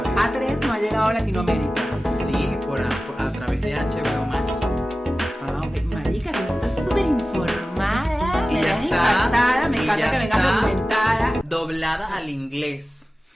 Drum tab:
HH |xxxxxxxxx-xxxxox|x-xxxxoxxxxxxxox|xxxxxxxxx-xxxxox|xxxxxxxxx-xxxxox|
CP |----x-------x---|----x-------x---|----x-------x---|----x-------x---|
SD |----o-------o---|----o-------o---|----o-------o---|----o-------o---|
BD |o-------o-o---o-|o-----o-o-o---o-|o-------o-o---o-|o-----o-o-o-----|

HH |xxxxxxxxx-xxxxox|
CP |----x-------x---|
SD |----o-------o---|
BD |o-------o-o---o-|